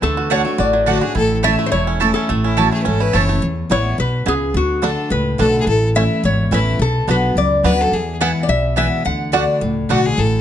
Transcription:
0.02 upright bass D2, steel-string acoustic guitar D3, five-string banjo A3, resonator guitar played with a steel bar A4
0.17 five-string banjo F#4
0.30 steel-string acoustic guitar D3 A3 D4 F#4, five-string banjo F#3, mandolin A3 F#4 D5 F#5, resonator guitar played with a steel bar C#5
0.45 five-string banjo A3, steel-string acoustic guitar D4 F#4
0.58 upright bass A1, steel-string acoustic guitar A2, five-string banjo F#4, resonator guitar played with a steel bar D5
0.73 five-string banjo F#3
0.86 steel-string acoustic guitar D3 A3 D4 F#4, mandolin A3 F#4 D5 F#5, five-string banjo D4, fiddle F#4
1.01 steel-string acoustic guitar D4 F#4, five-string banjo F#4, fiddle G#4
1.15 upright bass A1, steel-string acoustic guitar A2, five-string banjo E4, fiddle A4
1.43 steel-string acoustic guitar E3 A3 C#4 E4, mandolin A3 E4 C#5 A5, five-string banjo E4, resonator guitar played with a steel bar E5
1.59 five-string banjo A3
1.66 resonator guitar played with a steel bar C5
1.71 upright bass E1, steel-string acoustic guitar E2, five-string banjo E4, resonator guitar played with a steel bar C#5
1.87 five-string banjo C#4
2.00 steel-string acoustic guitar E3 A3 C#4 E4, mandolin A3 E4 C#5 A5, five-string banjo A4
2.14 five-string banjo C#4, resonator guitar played with a steel bar A4
2.29 upright bass A1, steel-string acoustic guitar A2, five-string banjo A3
2.44 five-string banjo C#4, fiddle E4
2.57 steel-string acoustic guitar E3 A3 C#4 E4, mandolin A3 E4 C#5 A5, five-string banjo E4, fiddle F#4
2.72 five-string banjo A3, fiddle G#4
2.82 upright bass G#1, steel-string acoustic guitar E2, five-string banjo C#4, fiddle B4
2.87 fiddle A4
3.00 five-string banjo E4, fiddle B4
3.13 upright bass F#1, steel-string acoustic guitar E3 A3 C#4 E4, mandolin A3 E4 C#5 A5, five-string banjo A4, fiddle C#5
3.29 five-string banjo A3, steel-string acoustic guitar C#4 E4
3.42 steel-string acoustic guitar E2, upright bass E2
3.70 upright bass A1, steel-string acoustic guitar E3 G#3 B3 E4, five-string banjo B3 E4, resonator guitar played with a steel bar C#5
3.98 upright bass B1, steel-string acoustic guitar B2, resonator guitar played with a steel bar B4
4.26 upright bass C#2, steel-string acoustic guitar C#3, five-string banjo B3 E4, resonator guitar played with a steel bar G#4
4.54 upright bass D2, steel-string acoustic guitar D3, resonator guitar played with a steel bar F#4
4.82 steel-string acoustic guitar D3 A3 D4 F#4, five-string banjo A3 D4 F#4, resonator guitar played with a steel bar A4
5.10 upright bass C#2, steel-string acoustic guitar A2, resonator guitar played with a steel bar B4
5.38 upright bass B1, steel-string acoustic guitar D3 A3 D4 F#4, five-string banjo A3 D4 F#4, fiddle A4
5.60 fiddle G#4
5.67 upright bass A1, steel-string acoustic guitar A2, fiddle A4
5.95 steel-string acoustic guitar E3 A3 C#4 E4, five-string banjo A3 C#4 E4, resonator guitar played with a steel bar E5
6.23 upright bass G#1, steel-string acoustic guitar E2, resonator guitar played with a steel bar C#5
6.51 upright bass A1, steel-string acoustic guitar E3 A3 C#4 E4, five-string banjo A3 C#4 E4, resonator guitar played with a steel bar B4
6.79 upright bass B1, steel-string acoustic guitar B2, resonator guitar played with a steel bar A4
7.07 upright bass B1, steel-string acoustic guitar F#3 B3 D4 F#4, five-string banjo B3 D4 F#4, resonator guitar played with a steel bar B4
7.35 upright bass C#2, steel-string acoustic guitar F#2, resonator guitar played with a steel bar D5
7.63 upright bass D2, steel-string acoustic guitar F#3 B3 D4 F#4, five-string banjo B3 D4 F#4, fiddle B4
7.81 fiddle A4
7.91 upright bass E2, steel-string acoustic guitar E2, fiddle G#4
8.21 steel-string acoustic guitar E3 G#3 B3 E4, mandolin B3 E4 B4 G#5, five-string banjo B3 E4, resonator guitar played with a steel bar F#5
8.43 resonator guitar played with a steel bar D5
8.48 upright bass B1, steel-string acoustic guitar B2, resonator guitar played with a steel bar E5
8.76 steel-string acoustic guitar E3 G#3 B3 E4, mandolin B3 E4 B4 G#5, five-string banjo B3 E4, resonator guitar played with a steel bar E5
9.05 upright bass D2, steel-string acoustic guitar D3, resonator guitar played with a steel bar F#5
9.32 steel-string acoustic guitar D3 A3 D4 F#4, mandolin A3 F#4 D5 F#5, five-string banjo A3 D4 F#4, resonator guitar played with a steel bar D5
9.61 upright bass C#2, steel-string acoustic guitar A2
9.89 upright bass B1, steel-string acoustic guitar D3 A3 D4 F#4, mandolin A3 F#4 D5 F#5, five-string banjo A3 D4 F#4, fiddle F#4
10.06 fiddle G#4
10.18 upright bass A1, steel-string acoustic guitar A2, fiddle A4

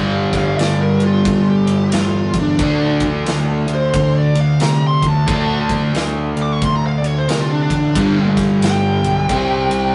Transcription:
Already playing: picked electric bass G1, overdriven electric guitar G2 D3 G3
0.33 picked electric bass G1, kick, snare, ride
0.37 lead electric guitar F5
0.59 picked electric bass G1, lead electric guitar D5, snare, ride
0.81 lead electric guitar A#4
1.00 picked electric bass G1, ride
1.05 lead electric guitar F4
1.25 picked electric bass G1, kick, ride
1.50 lead electric guitar G4
1.67 picked electric bass G1, ride
1.92 picked electric bass E2, lead electric guitar F4, snare, ride
2.34 picked electric bass E2, kick, ride
2.40 lead electric guitar D4
2.58 picked electric bass D2, overdriven electric guitar D3 A3 D4, kick, ride
3.00 picked electric bass D2, kick, ride
3.26 picked electric bass D2, snare, ride
3.67 picked electric bass D2, ride
3.75 lead electric guitar C5
3.94 picked electric bass D2, kick, ride
4.18 lead electric guitar D5
4.35 picked electric bass D2, ride
4.41 lead electric guitar F5
4.60 picked electric bass C3, lead electric guitar A#5, snare, ride
4.87 lead electric guitar C6
5.02 picked electric bass D2, kick, ride
5.08 lead electric guitar A5
5.26 picked electric bass D2, overdriven electric guitar D3 A3 D4, kick, ride
5.69 picked electric bass D2, kick, ride
5.94 picked electric bass D2, snare, ride
6.37 picked electric bass D2, ride
6.42 lead electric guitar D6
6.53 lead electric guitar C#6
6.62 picked electric bass D2, lead electric guitar C6, kick, ride
6.76 lead electric guitar A#5
6.87 lead electric guitar F5
6.98 picked electric bass D2, lead electric guitar D5
7.04 lead electric guitar C#5, ride
7.18 lead electric guitar C5
7.28 picked electric bass C3, lead electric guitar A#4, snare, ride
7.41 lead electric guitar F4
7.51 lead electric guitar D4
7.63 lead electric guitar D4
7.70 picked electric bass A1, kick, ride
7.95 picked electric bass G1, overdriven electric guitar G2 D3 G3, kick, ride
8.37 picked electric bass G1, kick, snare, ride
8.61 picked electric bass G1, lead electric guitar G5, snare, ride
9.03 picked electric bass B1, ride
9.29 picked electric bass C2, overdriven electric guitar C3 G3 C4, kick, ride
9.70 picked electric bass C2, ride

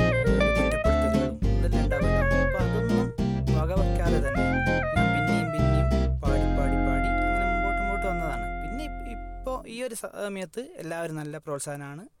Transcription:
Already playing: upright bass A#1, clarinet D#5
0.12 clarinet C5
0.24 upright bass A1, steel-string acoustic guitar D#3 G3 C4 G4 A4, clarinet A#4
0.41 clarinet D5
0.56 steel-string acoustic guitar D#3 G3 C4 G4 A4
0.71 clarinet D#5
0.84 upright bass D2, steel-string acoustic guitar D3 A3 C4 F#4 A4, clarinet E5
1.14 steel-string acoustic guitar D3 A3 C4 F#4 A4
1.42 upright bass G1, steel-string acoustic guitar C#3 F3 A#3 F4 G4
1.74 steel-string acoustic guitar C#3 F3 A#3 F4 G4
1.91 clarinet C5
1.99 upright bass F1, steel-string acoustic guitar F3 C4 D#4 G#4, clarinet D5
2.04 clarinet D#5
2.22 clarinet C#5
2.31 steel-string acoustic guitar F3 C4 D#4 G#4
2.50 clarinet C5
2.59 upright bass A#1, steel-string acoustic guitar F3 G#3 C#4 F4 A#4, clarinet A#4
2.89 steel-string acoustic guitar F3 G#3 C#4 F4 A#4
3.18 upright bass C2, steel-string acoustic guitar C3 G3 A#3 E4 G4
3.47 steel-string acoustic guitar C3 G3 A#3 E4 G4
3.76 upright bass G1, steel-string acoustic guitar C#3 F3 A#3 F4 G4
4.05 steel-string acoustic guitar C#3 F3 A#3 F4 G4
4.25 clarinet C#5
4.35 upright bass F1, steel-string acoustic guitar F3 C4 D#4 G#4, clarinet F5
4.53 clarinet G5
4.66 steel-string acoustic guitar F3 C4 D#4 G#4
4.83 clarinet D#5
4.96 upright bass A#1, steel-string acoustic guitar F3 G#3 C#4 F4 A#4, clarinet F5
5.27 steel-string acoustic guitar F3 G#3 C#4 F4 A#4
5.47 clarinet E5
5.58 upright bass C2, steel-string acoustic guitar C3 G3 A#3 E4 G4
5.91 steel-string acoustic guitar C3 G3 A#3 E4 G4
6.25 upright bass F1, steel-string acoustic guitar F3 C4 D#4 G#4, clarinet F5

